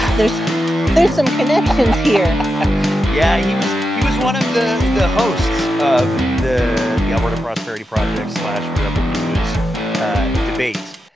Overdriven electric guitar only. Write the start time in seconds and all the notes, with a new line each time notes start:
0.08 A2 E3 A3
0.48 E3 B3 E4
0.87 C3 G3 C4
1.08 A2 E3
1.27 D3 A3 D4
1.66 A2 E3 A3
1.85 D#3 A#3 D#4
2.25 D3 A3 D4
2.64 G2 D3 G3
3.03 A2 E3 A3
3.23 C3 G3 C4
3.63 G3 D4 G4
4.02 D3 A3 D4
4.21 C3 G3
4.40 E3 B3 E4
4.80 C3 G3 C4
4.99 F#3 C#4 F#4
5.38 A2 E3 A3
6.18 C3 G3 C4
6.39 E2 B2
6.57 E2 B2 E3
6.97 G2 D3 G3
7.16 E2 B2 E3
7.96 A2 E3 A3
8.17 E2 B2
8.36 E2 B2 E3
8.75 D3 A3 D4
8.96 E2 B2 E3
9.35 A2 E3 A3
9.55 A2 E3
9.74 A2 E3 A3
10.14 C3 G3 C4
10.35 A2 E3 A3